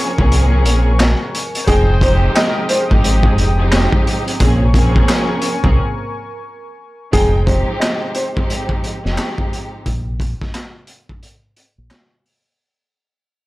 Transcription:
Already playing: A#4 G#5 C#6
0.17 C2 F3 A#3 C4 C#4 G#4, kick
0.32 closed hi-hat
0.65 A#1, closed hi-hat
0.99 snare, clap, closed hi-hat
1.34 closed hi-hat
1.55 closed hi-hat
1.65 F1 F3 G#3 C4 D#4 G#4 C5 G5 D#6, kick, closed hi-hat
2.00 F3 G#3 C4 D#4 G4 C5, kick, closed hi-hat
2.35 D#4 G4 A#4 D#5, snare, clap, closed hi-hat
2.69 D#4 G4 A#4 C5, closed hi-hat
2.89 G#1 F3 G#3 C4 D#4 G4, kick
3.04 closed hi-hat
3.23 C4 D#4 G#4, kick
3.38 F1, closed hi-hat
3.58 F3 G#3 C4 D#4 G4 G#4
3.72 snare, clap, closed hi-hat
3.92 kick
4.07 closed hi-hat
4.27 closed hi-hat
4.40 A#1 F3 A#3 C4 C#4 G#4 A#4 G#5 C#6, kick, closed hi-hat
4.73 F3 A#3 C4 C#4 G#4, kick, closed hi-hat
4.96 kick
5.08 snare, clap, closed hi-hat
5.41 closed hi-hat
5.63 C2 F3 A#3 C4 C#4 G#4, kick
7.12 F1 F3 G#3 C4 D#4 G#4 G5, kick, closed hi-hat
7.46 F3 G#3 C4 D#4 G4 C5, kick, closed hi-hat
7.80 D#5, snare, clap, closed hi-hat
8.14 C5, closed hi-hat
8.35 F3 G#3 C4 D#4 G4, kick
8.50 closed hi-hat
8.69 kick
8.84 closed hi-hat
9.04 F1 F3 G#3 C4 D#4 G4, snare
9.17 snare, clap, closed hi-hat
9.38 kick
9.53 closed hi-hat
9.86 A#1, kick, closed hi-hat
10.20 kick, closed hi-hat
10.42 kick, snare
10.54 snare, clap, closed hi-hat
10.87 closed hi-hat
11.09 kick
11.22 closed hi-hat
11.56 closed hi-hat
11.78 A#1
11.90 snare, clap, closed hi-hat
12.25 open hi-hat

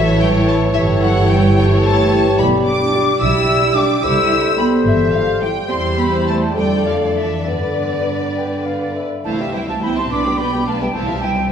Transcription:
Already playing: A1 E3 E4 A4 C#5 E5
0.19 G3 G5
0.47 A3 A5
0.73 G1 E3 E4 G4 A4 C#5 E5
1.01 F#3 F#5
1.29 G3 G5
1.57 E3 G3 E4 A4 C#5 G5
1.84 A3 A5
2.38 B1 G3 B3 D5 B5
2.66 D4 D6
2.94 G3 F4 G4 D5
3.20 B1 E4 G4 E6
3.74 G3 D4 F4 G4 D5 D6
4.03 C2 E4 A4 C5 E6
4.57 G3 B3 E4 G4 C5 B5
4.84 G1 E3 E5
5.13 F3 F5
5.41 G3 E4 G4 C5 G5
5.69 E2 G3 C4 E4 G4 C5 C6
5.97 B3 B5
6.26 A3 A5
6.55 F2 D3 G3 A3 D4 A4 D5 G5
6.85 F3 F5
7.15 E3 E5
7.45 G2 D3 B3 D4 B4 D5
8.35 G5
8.65 F5
8.95 E5
9.24 C2 E3 A3 E4 C5 F5 A5
9.39 G3 C4 G4 E5
9.54 E3 G3 E4 C5 E5 G5
9.68 G3 A3 C4 G4 E5 F5 A5
9.82 E3 B3 E4 C5 G5 B5
9.97 G3 C4 G4 E5 A5 C6
10.10 B1 B3 D4 B4 D5 B5 D6
10.25 G3 B3 G4 B4
10.38 B3 D4 B4 D5 G5 B5
10.52 G3 B3 G4 B4
10.66 A3 B3 D4 B4 D5 F5 A5
10.81 G3 B3 G4 B4 E5 G5
10.94 C2 E3 A3 E4 C5 F5 A5
11.08 G3 C4 G4 E5
11.22 E3 G3 E4 C5 E5 G5
11.36 G3 C4 G4 E5

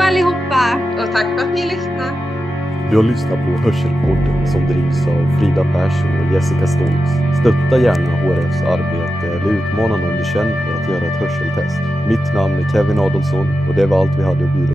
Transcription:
Already playing: F#2 C#3 F#3 A3 C#4 F4
4.03 impact
5.56 D5

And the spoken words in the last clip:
allihopa! Och tack för att ni lyssnar. Du har lyssnat på Hörselpodden som drivs av Frida Persson och Jessica Stoltz. Stötta gärna HRFs arbete eller utmana någon du känner att göra ett hörseltest. Mitt namn är Kevin Adolfsson och det var allt vi hade att bjuda